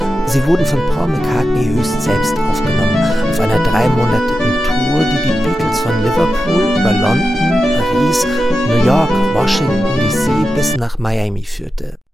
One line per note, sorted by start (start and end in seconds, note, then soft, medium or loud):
0.00 0.16 A2 medium
0.00 0.16 G3 medium
0.00 0.16 C#4 medium
0.00 0.16 E4 medium
0.00 0.15 G4 medium
0.00 0.30 A4 medium
0.16 0.59 C#4 soft
0.16 0.59 E4 soft
0.16 0.59 G4 soft
0.29 0.45 C#5 medium
0.46 0.60 C#5 medium
0.58 0.88 D2 medium
0.58 0.88 A2 medium
0.58 0.88 D3 medium
0.58 0.89 A3 medium
0.58 0.88 D4 medium
0.58 0.89 F#4 medium
0.58 0.74 D5 medium
0.75 0.89 B4 medium
0.88 1.16 D3 medium
0.88 1.19 A3 medium
0.88 1.17 D4 soft
0.88 1.19 F#4 medium
0.88 1.05 A4 medium
1.06 1.19 G4 medium
1.16 1.75 D2 medium
1.16 1.75 A2 medium
1.16 1.76 D3 medium
1.16 1.77 A3 medium
1.16 1.76 D4 medium
1.16 1.61 F#4 medium
1.16 1.77 F#4 medium
1.76 1.92 D2 medium
1.76 1.93 A2 medium
1.76 1.93 D3 medium
1.76 1.92 A3 medium
1.76 1.93 D4 medium
1.76 1.91 F#4 medium
1.76 2.07 A4 medium
1.76 2.00 A4 medium
1.92 2.05 D3 soft
1.92 2.06 A3 soft
1.92 2.05 D4 soft
1.92 2.06 F#4 soft
2.00 2.08 A4 soft
2.06 2.22 D2 medium
2.06 2.22 A2 medium
2.06 2.22 D3 medium
2.06 2.22 A3 medium
2.06 2.22 D4 medium
2.06 2.21 F#4 medium
2.06 2.34 B4 medium
2.06 2.38 B4 medium
2.22 2.34 D3 soft
2.22 2.35 A3 medium
2.22 2.34 D4 soft
2.22 2.35 F#4 medium
2.35 2.51 D3 medium
2.35 2.51 A3 medium
2.35 2.51 D4 medium
2.35 2.49 F#4 medium
2.35 2.66 A4 medium
2.35 2.67 A4 medium
2.51 2.63 D3 soft
2.51 2.63 A3 medium
2.51 2.63 D4 medium
2.51 2.64 F#4 medium
2.63 2.80 D2 medium
2.63 2.80 A2 medium
2.63 2.80 D3 medium
2.63 2.80 A3 medium
2.63 2.80 D4 medium
2.63 2.79 F#4 medium
2.63 2.79 D5 medium
2.63 2.95 D5 medium
2.80 2.93 D3 soft
2.80 2.92 A3 soft
2.80 2.93 D4 soft
2.80 2.94 F#4 medium
2.80 2.94 D5 loud
2.93 3.09 C#3 medium
2.93 3.10 E3 medium
2.93 3.10 A3 medium
2.93 3.09 C#4 medium
2.93 3.08 E4 medium
2.93 3.11 E5 medium
2.93 3.13 E5 medium
3.09 3.22 A3 soft
3.09 3.22 C#4 soft
3.09 3.22 E4 medium
3.09 3.23 B4 medium
3.09 3.25 B4 medium
3.22 3.38 C#3 medium
3.22 3.39 E3 medium
3.22 3.39 A3 medium
3.22 3.39 C#4 medium
3.22 3.38 E4 medium
3.22 3.38 C#5 medium
3.22 3.40 C#5 medium
3.39 3.52 A3 soft
3.39 3.53 C#4 medium
3.39 3.52 E4 medium
3.39 3.52 A4 medium
3.39 3.55 A4 medium
3.52 3.68 E3 medium
3.52 3.69 A3 medium
3.52 3.69 C#4 medium
3.52 3.68 E4 medium
3.52 3.82 B4 medium
3.52 3.84 B4 medium
3.69 3.81 A3 soft
3.69 3.82 C#4 soft
3.69 3.82 E4 medium
3.80 3.98 C#3 medium
3.80 3.98 E3 medium
3.80 3.98 A3 medium
3.80 3.97 C#4 medium
3.80 3.96 E4 medium
3.80 3.94 A4 medium
3.80 3.97 A4 medium
3.95 4.10 A3 soft
3.95 4.11 C#4 soft
3.95 4.10 E4 medium
3.95 4.10 A4 medium
3.95 4.12 A4 medium
4.08 4.26 B3 medium
4.08 4.27 D4 medium
4.08 4.27 F#4 medium
4.08 4.37 B4 medium
4.08 4.42 B4 medium
4.08 4.25 B4 medium
4.26 4.39 D4 soft
4.26 4.39 F#4 soft
4.26 4.39 B4 medium
4.39 4.56 B3 medium
4.39 4.56 D4 medium
4.39 4.55 F#4 medium
4.39 4.54 B4 medium
4.39 4.70 D5 medium
4.55 4.68 D4 soft
4.55 4.69 F#4 medium
4.55 4.69 B4 soft
4.69 4.85 B3 medium
4.69 4.85 D4 medium
4.69 4.85 F#4 medium
4.69 4.83 B4 medium
4.69 4.97 F#5 loud
4.69 4.97 F#5 medium
4.85 4.98 D4 soft
4.85 4.99 F#4 soft
4.85 4.98 B4 medium
4.98 5.15 B3 medium
4.98 5.15 D4 medium
4.98 5.14 F#4 medium
4.98 5.13 B4 medium
4.98 5.30 F#5 medium
4.98 5.15 F#5 loud
5.15 5.29 D4 soft
5.15 5.28 F#4 soft
5.15 5.29 D5 medium
5.28 5.44 A2 medium
5.28 5.45 A3 medium
5.28 5.45 C#4 medium
5.28 5.44 E4 medium
5.28 5.43 A4 medium
5.28 5.47 C#5 medium
5.28 5.45 C#5 medium
5.44 5.58 C#4 soft
5.44 5.58 E4 soft
5.44 5.57 A4 medium
5.44 5.58 A4 medium
5.58 5.74 A2 medium
5.58 5.74 A3 medium
5.58 5.74 C#4 medium
5.58 5.74 E4 medium
5.58 5.89 A4 medium
5.58 5.85 A4 loud
5.58 5.72 A4 medium
5.73 5.87 C#4 soft
5.73 5.87 E4 soft
5.73 5.87 A4 medium
5.88 6.03 A3 medium
5.88 6.03 C#4 medium
5.88 6.03 E4 medium
5.88 6.02 A4 medium
5.88 6.05 B4 medium
5.88 6.04 B4 medium
6.03 6.15 C#4 soft
6.03 6.16 E4 soft
6.03 6.16 A4 medium
6.03 6.17 A4 medium
6.16 6.32 A2 medium
6.16 6.32 A3 medium
6.16 6.32 C#4 medium
6.16 6.32 E4 medium
6.16 6.31 A4 medium
6.16 6.35 B4 medium
6.16 6.31 B4 loud
6.32 6.46 C#4 soft
6.32 6.46 E4 soft
6.32 6.45 A4 medium
6.32 6.46 C#5 medium
6.46 6.61 G3 medium
6.46 6.62 B3 medium
6.46 6.61 D4 medium
6.46 6.61 G4 medium
6.46 6.77 D5 medium
6.46 6.76 D5 medium
6.62 6.74 B3 soft
6.62 6.75 D4 soft
6.62 6.75 G4 medium
6.75 6.91 G3 medium
6.75 6.91 B3 medium
6.75 6.91 D4 medium
6.75 6.89 G4 medium
6.75 7.07 F#5 medium
6.75 7.06 F#5 loud
6.91 7.04 B3 soft
6.91 7.04 D4 soft
6.91 7.04 G4 soft
7.04 7.20 G3 medium
7.04 7.20 B3 medium
7.04 7.19 D4 medium
7.04 7.19 G4 medium
7.04 7.33 G5 loud
7.04 7.33 G5 medium
7.20 7.32 B3 soft
7.20 7.32 D4 soft
7.20 7.33 G4 medium
7.33 7.49 G3 medium
7.33 7.49 B3 medium
7.33 7.49 D4 medium
7.33 7.49 G4 medium
7.33 7.48 G5 medium
7.33 7.50 G5 loud
7.50 7.61 B3 soft
7.50 7.61 D4 soft
7.50 7.63 G4 soft
7.50 7.66 E5 medium
7.50 7.63 E5 medium
7.62 7.78 B3 medium
7.62 7.78 D4 medium
7.62 7.78 F#4 medium
7.62 7.77 B4 medium
7.62 7.79 D5 loud
7.62 7.81 D5 medium
7.78 7.91 D4 soft
7.78 7.92 F#4 medium
7.78 7.91 B4 soft
7.78 7.92 B4 medium
7.92 8.07 B3 medium
7.92 8.08 D4 medium
7.92 8.08 F#4 medium
7.92 8.22 B4 medium
7.92 8.07 B4 medium
7.92 8.22 B4 loud
8.08 8.21 D4 soft
8.08 8.21 F#4 soft
8.08 8.21 B4 medium
8.21 8.37 B3 medium
8.21 8.37 D4 medium
8.21 8.36 F#4 medium
8.21 8.35 B4 medium
8.21 8.49 C#5 medium
8.21 8.38 C#5 loud
8.36 8.49 D4 soft
8.36 8.50 F#4 soft
8.36 8.49 B4 medium
8.36 8.50 B4 loud
8.50 8.66 B3 medium
8.50 8.66 D4 medium
8.50 8.66 F#4 medium
8.50 8.65 B4 medium
8.50 8.77 C#5 medium
8.50 8.65 C#5 medium
8.66 8.80 D4 soft
8.66 8.79 F#4 soft
8.66 8.79 B4 medium
8.66 8.81 D5 medium
8.77 8.95 A2 medium
8.77 8.95 G3 medium
8.77 8.95 C#4 medium
8.77 8.95 E4 medium
8.77 8.93 G4 medium
8.77 8.93 A4 medium
8.77 9.10 A4 loud
8.94 9.08 C#4 soft
8.94 9.09 E4 soft
8.94 9.08 G4 soft
8.94 9.11 A4 medium
9.09 9.24 A2 medium
9.09 9.25 G3 medium
9.09 9.25 C#4 medium
9.09 9.25 E4 medium
9.09 9.23 G4 medium
9.09 9.38 B4 medium
9.09 9.39 B4 medium
9.24 9.38 C#4 soft
9.24 9.38 E4 soft
9.24 9.37 G4 soft
9.38 9.54 G3 medium
9.38 9.54 C#4 medium
9.38 9.53 E4 medium
9.38 9.52 G4 medium
9.38 9.55 A4 medium
9.38 9.68 A4 medium
9.53 9.66 C#4 soft
9.53 9.67 E4 medium
9.53 9.66 G4 medium
9.53 9.66 B4 medium
9.67 9.83 A2 medium
9.67 9.83 G3 medium
9.67 9.83 C#4 medium
9.67 9.83 E4 medium
9.67 9.82 G4 medium
9.67 9.82 C#5 medium
9.83 9.96 C#4 soft
9.83 9.96 E4 soft
9.83 9.96 G4 soft
9.83 9.97 C#5 medium
9.83 9.95 C#5 medium
9.96 10.12 D2 medium
9.96 10.12 A2 medium
9.96 10.12 D3 medium
9.96 10.12 A3 medium
9.96 10.12 D4 medium
9.96 10.11 F#4 medium
9.96 10.14 D5 medium
9.96 10.13 D5 medium
10.12 10.25 D3 soft
10.12 10.25 A3 medium
10.12 10.26 D4 medium
10.12 10.25 F#4 medium
10.12 10.25 B4 medium
10.12 10.27 B4 medium
10.26 10.41 D2 medium
10.26 10.42 A2 medium
10.26 10.42 D3 medium
10.26 10.42 A3 medium
10.26 10.42 D4 medium
10.26 10.41 F#4 medium
10.26 10.57 A4 medium
10.26 10.43 A4 medium
10.42 10.53 D3 soft
10.42 10.55 A3 soft
10.42 10.55 D4 soft
10.42 10.55 F#4 soft
10.42 10.56 C#5 medium
10.55 10.70 D3 medium
10.55 10.70 A3 medium
10.55 10.71 D4 medium
10.55 10.69 F#4 medium
10.55 10.76 D5 medium
10.71 10.76 D3 soft
10.71 10.76 A3 medium
10.71 10.76 D4 soft
10.71 10.76 F#4 medium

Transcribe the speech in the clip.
Sie wurden von Paul McCartney höchst selbst aufgenommen, auf einer dreimonatigen Tour, die die Beatles von Liverpool über London, Paris, New York, Washington DC bis nach Miami führte.